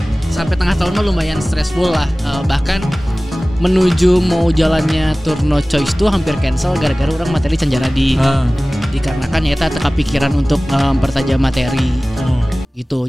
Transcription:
Already playing: string machine D4 G#4 C#5 F#5
0.12 shaker
0.22 fingered electric bass E2, open hi-hat
0.36 analog polysynth D3 G#3 B3 C#4 F#4, shaker
0.47 kick, shaker
0.61 analog polysynth D3 G#3 B3 C#4 F#4, muted fingered electric bass stroke, shaker
0.71 fingered electric bass E2, open hi-hat
0.85 analog polysynth D3 G#3 B3 C#4 F#4, finger snap, shaker
0.96 kick, clap, shaker
1.10 analog polysynth D3 G#3 B3 C#4 E4, shaker
1.21 finger snap, muted fingered electric bass stroke, open hi-hat
1.34 fingered electric bass G#2, analog polysynth D3 G#3 B3 C#4 F#4, shaker
1.45 fingered electric bass A2, analog polysynth A3 B3 C#4 G#4, string machine C#4 A4 G#5, kick, shaker
1.59 horn section F#4, shaker
1.70 horn section F#4, open hi-hat
1.84 analog polysynth E3 A3 B3 C#4 G#4, muted fingered electric bass stroke, shaker
1.94 fingered electric bass E2, kick, clap, shaker
2.09 shaker
2.19 fingered electric bass A2, open hi-hat
2.33 analog polysynth E3 A3 B3 C#4 G#4, shaker
2.44 kick, shaker
2.57 analog polysynth E3 A3 B3 C#4 G#4, shaker
2.68 fingered electric bass F#3, open hi-hat
2.82 fingered electric bass C#3, analog polysynth E3 A3 B3 C#4 G#4, finger snap, shaker
2.93 kick, clap, shaker
3.07 fingered electric bass A2, analog polysynth E3 A3 B3 C#4 F#4, shaker
3.17 open hi-hat
3.31 analog polysynth E3 A3 B3 C#4 G#4, shaker
3.42 fingered electric bass A2, analog polysynth E3 A3 B3 C#4 G#4, kick, shaker
3.56 shaker
3.66 clap, open hi-hat
3.80 analog polysynth E3 A3 B3 C#4 G#4, muted fingered electric bass stroke, shaker
3.91 fingered electric bass E2, kick, clap, shaker
4.05 shaker
4.16 fingered electric bass A2, open hi-hat
4.29 analog polysynth E3 A3 B3 C#4 G#4, shaker
4.41 kick, shaker
4.54 analog polysynth E3 A3 B3 C#4 G#4, muted fingered electric bass stroke, shaker
4.65 fingered electric bass F#3, open hi-hat
4.78 fingered electric bass C#3, analog polysynth E3 A3 B3 C#4 G#4, finger snap, shaker
4.89 kick, clap, shaker
5.03 fingered electric bass A2, analog polysynth E3 A3 B3 C#4 F#4, shaker
5.14 open hi-hat
5.28 analog polysynth E3 A3 B3 C#4 G#4, shaker
5.38 fingered electric bass F#2, analog polysynth E3 A3 B3 C#4 G#4, string machine E4 B4 G#5, kick, shaker
5.53 horn section F#4, shaker
5.63 open hi-hat
5.77 analog polysynth E3 A3 B3 C#4 G#4, muted fingered electric bass stroke, shaker
5.88 fingered electric bass E2, kick, clap, shaker
6.02 shaker
6.12 fingered electric bass F#2, open hi-hat
6.26 analog polysynth E3 A3 B3 C#4 G#4, shaker
6.37 horn section E4, kick, shaker
6.51 analog polysynth E3 A3 B3 C#4 G#4, shaker
6.62 fingered electric bass C#3, open hi-hat
6.75 fingered electric bass A2, analog polysynth E3 A3 B3 C#4 G#4, finger snap, shaker
6.86 horn section C#4, kick, clap, shaker
7.00 fingered electric bass F#2, analog polysynth E3 A3 B3 C#4 F#4, shaker
7.11 string machine D4 G#4 C#5 F#5, open hi-hat
7.24 analog polysynth D3 G#3 B3 C#4 F#4, shaker
7.35 fingered electric bass E2, analog polysynth D3 C#4, kick, shaker
7.49 open hi-hat, shaker
7.60 clap, open hi-hat
7.73 analog polysynth D3 G#3 B3 C#4 F#4, muted fingered electric bass stroke, shaker
7.84 fingered electric bass D2, kick, clap, shaker
7.99 shaker
8.09 fingered electric bass E2, open hi-hat
8.23 analog polysynth D3 G#3 B3 C#4 F#4, finger snap, shaker
8.34 kick, shaker
8.47 analog polysynth D3 G#3 B3 C#4 F#4, muted fingered electric bass stroke, shaker
8.58 fingered electric bass C#3, open hi-hat
8.72 fingered electric bass G#2, finger snap, shaker
8.83 kick, clap, shaker
8.97 analog polysynth D3 G#3 B3 C#4 F#4, shaker
9.07 analog polysynth D3 G#3 B3 C#4 F#4, finger snap, muted fingered electric bass stroke, open hi-hat
9.22 fingered electric bass E1, shaker
9.32 fingered electric bass A2, analog polysynth E3 A3 B3 C#4 G#4, string machine C#4 A4 G#5, kick, shaker
9.46 horn section F#4, shaker
9.57 horn section F#4, open hi-hat, shaker
9.70 analog polysynth E3 A3 B3 C#4 G#4, muted fingered electric bass stroke, shaker
9.81 fingered electric bass E2, kick, clap, shaker
9.96 shaker
10.06 fingered electric bass A2, open hi-hat, shaker
10.19 analog polysynth E3 A3 B3 C#4 G#4, shaker
10.31 kick, shaker
10.44 analog polysynth E3 A3 B3 C#4 G#4, shaker
10.55 fingered electric bass F#3, open hi-hat, shaker
10.69 fingered electric bass C#3, analog polysynth E3 A3 B3 C#4 G#4, finger snap, shaker
10.80 kick, clap, shaker
10.93 fingered electric bass A2, analog polysynth E3 A3 B3 C#4 F#4, shaker
11.04 open hi-hat, shaker
11.18 analog polysynth E3 A3 B3 C#4 G#4, shaker
11.29 fingered electric bass A2, analog polysynth E3 A3 B3 C#4 G#4, kick, shaker
11.43 shaker
11.53 clap, open hi-hat, shaker
11.67 analog polysynth E3 A3 B3 C#4 G#4, muted fingered electric bass stroke, shaker
11.78 fingered electric bass E2, kick, clap, shaker
11.93 shaker
12.03 fingered electric bass A2, open hi-hat, shaker
12.16 analog polysynth E3 A3 B3 C#4 G#4, shaker
12.26 kick, shaker
12.41 analog polysynth E3 A3 B3 C#4 G#4, muted fingered electric bass stroke, shaker
12.52 fingered electric bass F#3, open hi-hat, shaker

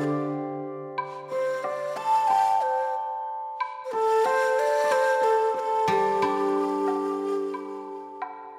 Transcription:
Already playing: guzheng D3, hammered dulcimer G4 C5 D5 F5 G5
0.00 xiao G4 A4
0.98 high woodblock
1.30 xiao C5, hammered dulcimer C5
1.63 xiao D5, hammered dulcimer D5, low woodblock
1.96 hammered dulcimer A5, xiao A5
2.27 xiao G5, hammered dulcimer G5, high woodblock
2.61 xiao C5
3.60 high woodblock
3.85 xiao C5
3.92 xiao A4, hammered dulcimer A4
4.25 xiao C5, hammered dulcimer C5, low woodblock
4.59 xiao D5
4.84 hammered dulcimer D5
4.91 hammered dulcimer C5, xiao C5, high woodblock
5.21 hammered dulcimer A4, xiao A4
5.54 hammered dulcimer A4, xiao C5
5.59 xiao A4
5.88 guzheng G3, hammered dulcimer G4, xiao A4
5.92 xiao G4
6.22 guzheng D4, high woodblock
6.88 low woodblock
7.54 high woodblock
8.22 high woodblock, low woodblock

